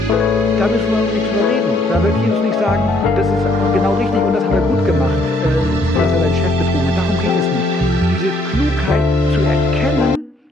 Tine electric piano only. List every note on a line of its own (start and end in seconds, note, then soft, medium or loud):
0.00 0.13 E3 medium
0.00 0.13 B3 medium
0.00 0.13 D4 medium
0.00 0.13 F#4 medium
0.00 0.12 G#4 medium
0.00 0.13 C#5 medium
0.10 1.21 A3 loud
0.10 1.22 E4 medium
0.10 1.23 G#4 medium
0.10 1.23 B4 medium
0.14 0.20 C5 medium
0.20 1.27 C#5 loud
1.40 2.65 A3 medium
1.40 2.66 E4 medium
1.40 2.66 G#4 medium
1.40 2.30 B4 medium
1.40 2.32 C#5 medium
2.31 2.51 B4 soft
2.31 2.50 D#5 medium
2.51 2.67 C#5 medium
2.51 2.67 E5 medium
2.68 2.87 E5 medium
2.68 2.87 G#5 medium
2.88 3.23 F#5 soft
2.88 3.23 A5 medium
3.02 3.52 G3 loud
3.02 3.53 D4 medium
3.02 3.53 A4 medium
3.02 3.53 A#4 loud
3.06 3.54 F5 loud
3.60 4.07 G3 medium
3.60 4.07 D4 medium
3.60 4.08 A4 medium
3.60 4.08 A#4 medium
3.60 4.09 F5 medium
4.12 4.49 G3 medium
4.12 4.49 D4 medium
4.12 4.50 A4 medium
4.12 4.51 A#4 medium
4.17 4.52 F5 medium
4.49 5.79 C3 medium
4.49 5.79 G3 medium
4.49 5.79 D4 medium
4.49 5.80 A4 medium
4.49 5.80 A#4 medium
4.49 5.81 E5 medium
5.95 7.07 F3 loud
5.95 7.07 C4 medium
5.95 7.08 G4 medium
5.95 7.08 A4 medium
5.99 7.09 E5 loud
7.26 8.51 F3 medium
7.26 8.52 C4 medium
7.26 8.52 G4 medium
7.26 8.52 A4 medium
7.26 8.53 G5 medium
8.88 9.37 D3 loud
8.88 9.38 D4 medium
8.88 9.38 F4 medium
8.88 9.39 C5 medium
8.88 9.39 E5 loud
9.45 9.92 D3 medium
9.45 9.92 D4 medium
9.45 9.93 F4 medium
9.45 9.93 C5 medium
9.49 9.94 E5 medium
9.98 10.15 D3 medium
9.98 10.15 D4 medium
9.98 10.15 F4 medium
9.98 10.15 C5 medium
9.98 10.15 G5 medium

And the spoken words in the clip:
da müssen wir nicht drüber reden. Da wird Jesus nicht sagen, das ist genau richtig und das hat er gut gemacht, äh, dass er seinen Chef betrogen hat. Darum geht es nicht. Diese Klugheit zu erkennen,